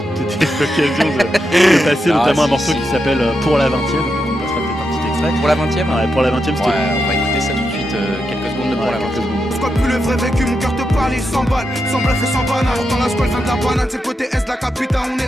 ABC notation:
X:1
M:6/8
L:1/16
Q:3/8=54
K:Ab
V:1 name="Violin"
c2 d4 e2 f2 g2 | a6 d'6 | c'2 b4 g4 z2 | f6 e6 |
B8- B2 z2 | f6 e6 |]
V:2 name="Violin"
A12 | B12 | G12- | G6 A6- |
A6 G4- G z | z6 B2 A2 A2 |]
V:3 name="Viola"
F, A, C E C A, F, A, C E C A, | A, B, D F D B, A, B, D F D B, | E, G, B, E B, G, E, G, B, E B, G, | G, B, D E D B, E, A, C E C A, |
E, G, B, E B, G, E, G, B, E B, G, | C6 B,2 A,2 A,2 |]
V:4 name="Cello" clef=bass
F,,12 | D,,12 | E,,12 | D,,6 C,,6 |
E,,8- E,,3 z | A,,6 F,,6 |]